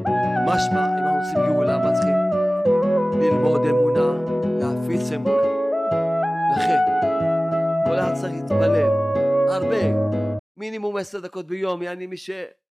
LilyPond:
<<
  \new Staff \with { instrumentName = "Soft synth lead" } { \time 4/4 \key a \major \tempo 4 = 92 gis''8 fis''4 fis''8 d''8 e''4 d''8 | b'16 cis''16 b'2. r8 | cis''8. e''8. gis''8 fis''8. e''8. e''8~ | e''8 r8 cis''16 d''16 cis''16 cis''4.~ cis''16 r8 | }
  \new Staff \with { instrumentName = "Nylon-string guitar" } { \time 4/4 \key a \major << { <fis d' fis'>16 <fis d' fis'>8 <fis d' fis'>16 <fis d' fis'>4 <fis d' fis'>8 <fis d' fis'>16 <fis d' fis'>8. <fis d' fis'>8 | <gis b fis'>16 <gis b fis'>8 <gis b fis'>16 <gis b fis'>8. r16 <gis b fis'>8 <gis b fis'>16 <gis b fis'>8. <gis b fis'>8 | <cis' e' gis'>16 <cis' e' gis'>8. <cis' e' gis'>8. r16 <cis' e' gis'>16 r16 <cis' e' gis'>16 <cis' e' gis'>8. <cis' e' gis'>16 r16 | <b e' gis'>16 <b e' gis'>8. <b e' gis'>4 <b e' gis'>8 r16 <b e' gis'>8. <b e' gis'>16 r16 | } \\ { b,4 fis4 b,4 fis4 | e4 b,4 e4 b,4 | a4 e4 a4 e4 | cis4 gis,4 cis4 gis,4 | } >> }
>>